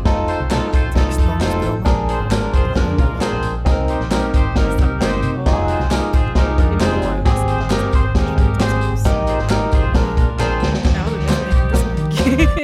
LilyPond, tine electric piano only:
<<
  \new Staff \with { instrumentName = "Tine electric piano" } { \time 4/4 \key ees \major \tempo 4 = 133 <ees' f' a'>8. r16 <ees' f' a'>8. r16 <ees' f' a'>8. r16 <ees' f' g' a'>8. r16 | <d' aes' bes'>8. r16 <d' aes' bes'>8. r16 <des' d' aes' bes'>8. r16 <d' aes' bes'>8. r16 | <c' ees' aes' bes'>8. r16 <c' ees' bes'>8. r16 <c' ees' bes'>8. r16 <c' ees' bes'>8. r16 | <ees' f' g' aes'>8. r16 <ees' f' aes'>8. r16 <ees' f' aes'>8. r16 <ees' f' g' aes'>8. r16 |
<c' g' aes'>8. r16 <c' g' bes'>8. r16 <c' g' aes'>8. r16 <c' g' aes'>8. r16 | <ees' g' bes'>8. r16 <ees' g' bes'>8. r16 <d' aes' bes'>8. r16 <d' aes' bes'>8. r16 | r8 bes'8 c''4 bes'4 c''8 d''8 | }
  \new Staff \with { instrumentName = "Tine electric piano" } { \clef bass \time 4/4 \key ees \major r1 | r1 | r1 | r1 |
r1 | r1 | <f g d'>1 | }
>>